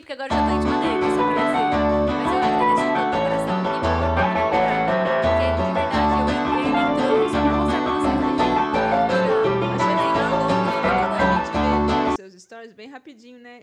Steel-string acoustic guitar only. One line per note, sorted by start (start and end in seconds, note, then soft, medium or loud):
0.30 0.48 D3 medium
0.30 0.48 A3 medium
0.30 0.49 D4 medium
0.30 0.49 F#4 medium
0.30 0.47 A4 medium
0.48 0.66 D4 soft
0.48 0.67 F#4 medium
0.48 0.66 A4 medium
0.65 0.83 A3 medium
0.65 0.84 D4 medium
0.65 0.84 F#4 medium
0.65 0.82 A4 medium
0.83 1.01 D4 soft
0.83 1.02 F#4 medium
0.83 1.01 A4 medium
1.01 1.19 D3 medium
1.01 1.19 A3 medium
1.01 1.19 D4 medium
1.01 1.19 F#4 medium
1.01 1.17 A4 medium
1.19 1.36 D4 soft
1.19 1.37 F#4 soft
1.19 1.36 A4 soft
1.36 1.54 A3 medium
1.36 1.54 D4 medium
1.36 1.54 F#4 medium
1.36 1.53 A4 medium
1.54 1.72 D4 soft
1.54 1.72 F#4 soft
1.54 1.71 A4 soft
1.72 1.89 D3 medium
1.72 1.90 A3 medium
1.72 1.90 D4 medium
1.72 1.90 F#4 medium
1.72 1.88 A4 medium
1.89 2.06 D4 soft
1.89 2.08 F#4 medium
1.89 2.07 A4 medium
2.07 2.24 A3 medium
2.07 2.25 D4 medium
2.07 2.25 F#4 medium
2.07 2.23 A4 medium
2.24 2.42 D4 soft
2.24 2.43 F#4 medium
2.24 2.42 A4 medium
2.42 2.60 D3 medium
2.42 2.60 A3 medium
2.42 2.60 D4 medium
2.42 2.60 F#4 medium
2.42 2.58 A4 medium
2.59 2.77 D4 soft
2.59 2.78 F#4 soft
2.59 2.77 A4 medium
2.77 2.94 A3 medium
2.77 2.95 D4 medium
2.77 2.95 F#4 medium
2.77 2.93 A4 medium
2.95 3.13 D4 soft
2.95 3.13 F#4 soft
2.95 3.12 A4 soft
3.12 3.30 A2 medium
3.12 3.30 E3 medium
3.12 3.30 G3 medium
3.12 3.30 C#4 medium
3.12 3.29 G4 medium
3.12 3.28 A4 medium
3.29 3.45 G3 soft
3.29 3.47 C#4 medium
3.29 3.48 G4 medium
3.29 3.47 A4 medium
3.47 3.65 G3 medium
3.47 3.65 C#4 medium
3.47 3.65 G4 medium
3.47 3.63 A4 medium
3.64 3.83 G3 medium
3.64 3.83 C#4 soft
3.64 3.83 G4 medium
3.64 3.82 A4 medium
3.83 4.00 A2 medium
3.83 4.01 E3 medium
3.83 4.01 G3 medium
3.83 4.01 C#4 loud
3.83 4.00 G4 loud
3.83 3.98 A4 medium
3.99 4.16 G3 soft
3.99 4.17 C#4 soft
3.99 4.18 G4 medium
3.99 4.17 A4 medium
4.17 4.35 G3 medium
4.17 4.35 C#4 medium
4.17 4.35 G4 medium
4.17 4.34 A4 medium
4.35 4.53 G3 soft
4.35 4.53 C#4 soft
4.35 4.53 G4 medium
4.35 4.53 A4 soft
4.53 4.70 A2 medium
4.53 4.71 E3 medium
4.53 4.71 G3 medium
4.53 4.71 C#4 medium
4.53 4.70 G4 medium
4.53 4.69 A4 medium
4.70 4.87 G3 soft
4.70 4.88 C#4 soft
4.70 4.89 G4 medium
4.70 4.88 A4 medium
4.88 5.05 G3 medium
4.88 5.06 C#4 medium
4.88 5.05 G4 medium
4.88 5.04 A4 medium
5.05 5.22 G3 soft
5.05 5.22 C#4 soft
5.05 5.23 G4 medium
5.05 5.23 A4 medium
5.22 5.40 A2 medium
5.22 5.40 E3 medium
5.22 5.41 G3 medium
5.22 5.41 C#4 medium
5.22 5.40 G4 medium
5.22 5.38 A4 medium
5.39 5.56 G3 soft
5.39 5.57 C#4 soft
5.39 5.58 G4 soft
5.39 5.58 A4 soft
5.57 5.75 G3 medium
5.57 5.76 C#4 medium
5.57 5.75 G4 medium
5.57 5.73 A4 medium
5.75 5.92 G3 medium
5.75 5.93 C#4 medium
5.75 5.93 G4 medium
5.75 5.93 A4 medium
5.92 6.10 D3 medium
5.92 6.11 A3 medium
5.92 6.11 D4 medium
5.92 6.10 F#4 loud
5.92 6.08 A4 medium
6.09 6.27 D4 medium
6.09 6.28 F#4 medium
6.09 6.28 A4 medium
6.27 6.45 D3 medium
6.27 6.46 A3 medium
6.27 6.46 D4 loud
6.27 6.45 F#4 loud
6.27 6.43 A4 loud
6.45 6.62 D4 medium
6.45 6.63 F#4 medium
6.45 6.63 A4 medium
6.62 6.80 A3 medium
6.62 6.81 D4 medium
6.62 6.80 F#4 medium
6.62 6.78 A4 medium
6.80 6.98 D4 soft
6.80 6.98 F#4 soft
6.80 6.98 A4 medium
6.98 7.16 D3 medium
6.98 7.16 A3 medium
6.98 7.16 D4 medium
6.98 7.15 F#4 medium
6.98 7.13 A4 medium
7.14 7.32 D4 soft
7.14 7.33 F#4 soft
7.14 7.33 A4 medium
7.33 7.51 D3 medium
7.33 7.51 A3 medium
7.33 7.51 D4 medium
7.33 7.51 F#4 medium
7.33 7.49 A4 medium
7.50 7.68 D4 soft
7.50 7.69 F#4 medium
7.50 7.68 A4 medium
7.68 7.86 D3 medium
7.68 7.86 A3 medium
7.68 7.87 D4 medium
7.68 7.87 F#4 medium
7.68 7.85 A4 medium
7.86 8.03 D4 medium
7.86 8.04 F#4 medium
7.86 8.04 A4 medium
8.03 8.21 A3 medium
8.03 8.22 D4 medium
8.03 8.21 F#4 medium
8.03 8.19 A4 medium
8.20 8.38 D4 soft
8.20 8.38 F#4 soft
8.20 8.38 A4 medium
8.38 8.56 D3 medium
8.38 8.56 A3 loud
8.38 8.57 D4 medium
8.38 8.56 F#4 medium
8.38 8.54 A4 loud
8.55 8.75 D4 soft
8.55 8.75 F#4 medium
8.55 8.74 A4 medium
8.73 8.91 A2 medium
8.73 8.91 E3 medium
8.73 8.92 G3 medium
8.73 8.92 C#4 medium
8.73 8.91 G4 medium
8.73 8.90 A4 medium
8.91 9.09 G3 soft
8.91 9.09 C#4 medium
8.91 9.09 G4 medium
8.91 9.09 A4 medium
9.09 9.27 A2 medium
9.09 9.27 E3 medium
9.09 9.27 G3 medium
9.09 9.27 C#4 medium
9.09 9.27 G4 medium
9.09 9.25 A4 loud
9.27 9.42 G3 soft
9.27 9.43 C#4 medium
9.27 9.44 G4 medium
9.27 9.44 A4 medium
9.43 9.61 G3 medium
9.43 9.62 C#4 medium
9.43 9.61 G4 medium
9.43 9.60 A4 medium
9.61 9.79 G3 soft
9.61 9.79 C#4 soft
9.61 9.79 G4 soft
9.61 9.79 A4 soft
9.79 9.97 A2 medium
9.79 9.97 E3 medium
9.79 9.97 G3 medium
9.79 9.97 C#4 medium
9.79 9.96 G4 medium
9.79 9.95 A4 medium
9.96 10.14 G3 soft
9.96 10.14 C#4 soft
9.96 10.15 G4 medium
9.96 10.14 A4 medium
10.14 10.32 A2 medium
10.14 10.32 E3 medium
10.14 10.32 G3 medium
10.14 10.32 C#4 medium
10.14 10.31 G4 medium
10.14 10.30 A4 medium
10.31 10.48 G3 soft
10.31 10.49 C#4 medium
10.31 10.49 G4 medium
10.31 10.49 A4 medium
10.48 10.66 A2 loud
10.48 10.67 E3 loud
10.48 10.67 G3 loud
10.48 10.67 C#4 loud
10.48 10.66 G4 loud
10.48 10.65 A4 loud
10.66 10.82 G3 medium
10.66 10.83 C#4 medium
10.66 10.84 G4 medium
10.66 10.84 A4 medium
10.83 11.01 G3 medium
10.83 11.02 C#4 medium
10.83 11.01 G4 medium
10.83 11.00 A4 medium
11.01 11.19 G3 soft
11.01 11.19 C#4 soft
11.01 11.19 G4 soft
11.01 11.19 A4 soft
11.19 11.36 A2 medium
11.19 11.37 E3 medium
11.19 11.37 G3 medium
11.19 11.37 C#4 medium
11.19 11.35 G4 medium
11.19 11.34 A4 medium
11.35 11.53 G3 soft
11.35 11.54 C#4 soft
11.35 11.54 G4 soft
11.35 11.53 A4 medium
11.53 11.71 D3 medium
11.53 11.71 A3 medium
11.53 11.72 D4 medium
11.53 11.71 F#4 medium
11.53 11.69 A4 medium
11.70 11.88 D4 medium
11.70 11.88 F#4 medium
11.70 11.88 A4 medium
11.88 12.06 D3 medium
11.88 12.06 A3 medium
11.88 12.07 D4 loud
11.88 12.06 F#4 loud
11.88 12.04 A4 loud
12.05 12.16 D4 medium
12.05 12.16 F#4 medium
12.05 12.16 A4 medium